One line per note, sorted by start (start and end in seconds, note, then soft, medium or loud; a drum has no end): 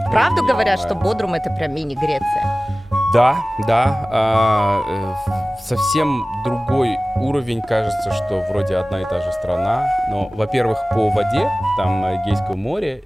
0.06 0.32 A5 medium
0.06 tabla na medium
0.06 tabla ge medium
0.30 0.56 B5 medium
0.30 tabla ge soft
0.54 0.77 F#5 medium
0.54 tabla na medium
0.78 0.96 F5 medium
0.94 1.03 G#5 medium
1.01 1.73 F#5 medium
1.01 tabla na medium
1.01 tabla ge medium
1.49 tabla tin medium
1.49 tabla ge medium
1.97 2.19 G#5 loud
1.97 tabla te medium
2.09 tabla te medium
2.20 2.65 G#5 loud
2.20 tabla ke medium
2.33 tabla te medium
2.44 tabla na medium
2.44 tabla ge medium
2.68 tabla ge medium
2.91 3.18 C#6 loud
2.91 tabla tin medium
2.91 tabla ge medium
3.15 3.43 B5 medium
3.15 tabla na medium
3.38 3.67 A5 medium
3.38 tabla te medium
3.62 3.88 G#5 medium
3.62 tabla na medium
3.85 4.10 F#5 medium
3.85 tabla na medium
3.85 tabla ge medium
4.33 4.60 C#6 loud
4.33 tabla tin medium
4.33 tabla ge medium
4.56 4.84 B5 medium
4.56 tabla na medium
4.80 5.04 A5 medium
4.80 tabla te medium
5.03 5.27 G#5 medium
5.03 tabla na medium
5.27 5.51 F#5 medium
5.27 tabla na medium
5.27 tabla ge medium
5.74 6.02 C#6 loud
5.74 tabla tin medium
5.74 tabla ge medium
5.98 6.18 B5 medium
5.98 tabla na medium
6.18 6.26 B5 medium
6.22 6.49 A5 medium
6.22 tabla te medium
6.45 6.70 G#5 medium
6.45 tabla na medium
6.68 7.36 F#5 medium
6.68 tabla na medium
6.68 tabla ge medium
7.16 tabla tin medium
7.16 tabla ge medium
7.58 7.68 F#5 medium
7.64 8.13 F5 medium
7.64 tabla te medium
7.76 tabla te medium
7.87 tabla ke medium
7.99 tabla te medium
8.11 8.61 D#5 medium
8.11 tabla na medium
8.11 tabla ge medium
8.57 9.06 C#5 medium
8.57 tabla tin medium
8.57 tabla ge medium
8.80 tabla na medium
8.92 tabla ke medium
9.04 9.51 D#5 medium
9.04 tabla na medium
9.27 tabla na medium
9.52 9.77 F5 loud
9.52 tabla na medium
9.76 10.22 F#5 loud
9.98 tabla te medium
10.11 tabla te medium
10.21 tabla ke medium
10.33 tabla te medium
10.44 tabla tin medium
10.48 10.73 F#5 medium
10.68 10.95 F5 medium
10.68 tabla na medium
10.91 11.18 F#5 loud
10.91 tabla na medium
10.91 tabla ge medium
11.13 11.41 F5 loud
11.13 tabla ge medium
11.37 11.62 A5 loud
11.37 tabla na medium
11.37 tabla ge medium
11.60 11.84 B5 loud
11.60 tabla ge medium
11.84 12.12 F#5 loud
11.84 tabla na medium
11.84 tabla ge medium
12.07 12.31 F5 medium
12.07 tabla te medium
12.31 12.53 F#5 medium
12.31 tabla na loud
12.31 tabla ge loud